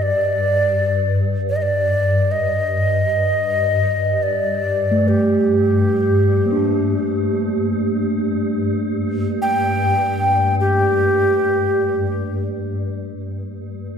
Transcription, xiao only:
0.02 D5
1.49 D5
1.56 D#5
1.62 D5
2.31 D#5
4.23 D5
5.08 G4
9.42 G5
10.60 G4

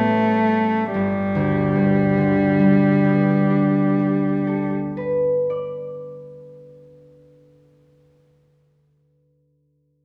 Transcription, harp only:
Already playing: A1 G3 A3 B3 C#4
0.94 G1
1.35 D2
1.75 G2
2.17 D3
2.59 G3
3.04 B3
3.50 D4
3.99 G4
4.47 A4
4.97 B4
5.50 D5

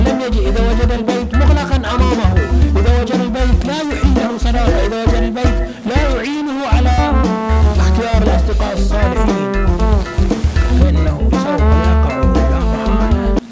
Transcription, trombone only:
6.98 D4
7.12 C4
7.25 A3
7.64 G#3
7.76 F#3
9.02 B3
9.15 A3
9.28 G3
9.68 F3
9.79 A3
11.33 C4
11.47 D4
11.60 A3
12.10 C4
12.62 A3
13.12 G3

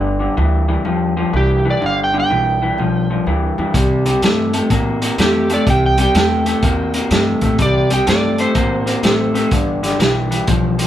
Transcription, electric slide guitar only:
1.37 G4
1.70 D5
1.86 F5
2.04 G5
2.20 G5
5.21 G4
5.54 D5
5.70 G5
5.86 G5
6.01 G5
7.62 D5
7.94 G5
8.09 D5
8.41 C5

